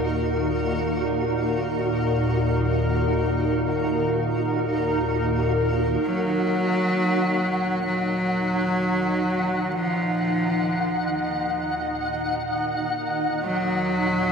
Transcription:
Already playing: D#2 A#2 D#4 F#4 A#4 F5
6.01 D#2 A#2 F#3 D#4 F#5
6.75 F#5
7.86 F#3
9.29 D#5
9.71 F3
13.43 F#3

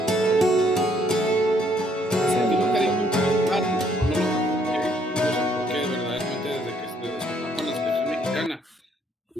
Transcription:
0.07 E3 A3 C#4 A4
0.24 A3 C#4 A4
0.41 F#4
0.59 A3 C#4 A4
0.75 E3 A3 C#4 G#4
1.09 E3 A3 C#4 A4
1.26 A3 C#4 A4
1.60 A3 C#4 A4
1.77 E3 A3 C#4 A4
2.10 F#2 C#3 F#3 A3 C#4 F#4 G#4
2.27 F#3 A3 C#4 G#4
2.61 F#3 A3 C#4 G#4
2.77 F#3 A3 C#4 G#4
3.12 F#2 C#3 F#3 A3 C#4 G#4 A4
3.29 F#3 A3 C#4 G#4
3.47 F#4
3.63 F#3 A3 C#4 G#4
3.79 F#3 A3 C#4 G#4
4.14 B2 F#3 B3 D#4 F#4
4.31 B3 D#4 F#4
4.65 B3 D#4 F#4
4.82 F#3 B3 D#4 F#4
5.16 B2 F#3 B3 D#4 F#4
5.32 B3 D#4 F#4
5.67 B3 D#4 F#4
5.83 F#3 B3 D#4 F#4
6.18 E3 G#3 B3 E4 F#4 G#5
6.52 G#3 B3 E4 F#4
6.68 B3 E4 F#4
7.04 B3 E4 F#4
7.20 E3 G#3 B3 E4 F#4
7.55 G#3 B3 E4 F#4 E5
7.71 B3 E4 F#4
8.06 B3 E4 F#4 D#5
8.23 C3 E3 G3 C4 E4 C5

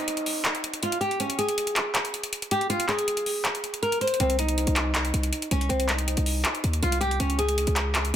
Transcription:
Already playing: D#4, downlifter
0.08 closed hi-hat
0.17 closed hi-hat
0.26 open hi-hat
0.45 clap, closed hi-hat
0.55 closed hi-hat
0.64 closed hi-hat
0.74 closed hi-hat
0.83 F4, closed hi-hat
0.92 closed hi-hat
1.01 G4, closed hi-hat
1.11 closed hi-hat
1.20 C#4, closed hi-hat
1.30 closed hi-hat
1.38 G#4, closed hi-hat
1.49 closed hi-hat
1.58 closed hi-hat
1.67 closed hi-hat
1.76 clap, closed hi-hat
1.95 clap, closed hi-hat
2.05 closed hi-hat
2.14 closed hi-hat
2.23 closed hi-hat
2.33 closed hi-hat
2.42 closed hi-hat
2.51 G4, closed hi-hat
2.61 closed hi-hat
2.70 F4, closed hi-hat
2.80 closed hi-hat
2.89 G#4, clap, closed hi-hat
2.99 closed hi-hat
3.08 closed hi-hat
3.17 closed hi-hat
3.26 open hi-hat
3.45 clap, closed hi-hat
3.55 closed hi-hat
3.64 closed hi-hat
3.74 closed hi-hat
3.83 A#4, closed hi-hat
3.92 closed hi-hat
4.01 C5, closed hi-hat
4.07 closed hi-hat
4.14 closed hi-hat
4.20 C2 C4, closed hi-hat
4.30 closed hi-hat
4.39 D#4, closed hi-hat
4.49 closed hi-hat
4.58 closed hi-hat
4.67 C2, closed hi-hat
4.76 clap, closed hi-hat
4.95 clap, closed hi-hat
5.05 closed hi-hat
5.14 C2, closed hi-hat
5.23 closed hi-hat
5.33 closed hi-hat
5.42 closed hi-hat
5.51 C2 C#4, closed hi-hat
5.61 closed hi-hat
5.69 C2 C4, closed hi-hat
5.80 closed hi-hat
5.89 D#4, clap, closed hi-hat
5.99 closed hi-hat
6.08 closed hi-hat
6.17 C2, closed hi-hat
6.26 open hi-hat
6.45 clap, closed hi-hat
6.55 closed hi-hat
6.64 D#2, closed hi-hat
6.73 closed hi-hat
6.83 C2 F4, closed hi-hat
6.92 closed hi-hat
7.01 G4, closed hi-hat
7.11 closed hi-hat
7.20 C#2 C#4, closed hi-hat
7.30 closed hi-hat
7.39 G#4, closed hi-hat
7.49 closed hi-hat
7.58 closed hi-hat
7.67 C#2, closed hi-hat
7.76 clap, closed hi-hat
7.95 clap, closed hi-hat
8.05 closed hi-hat

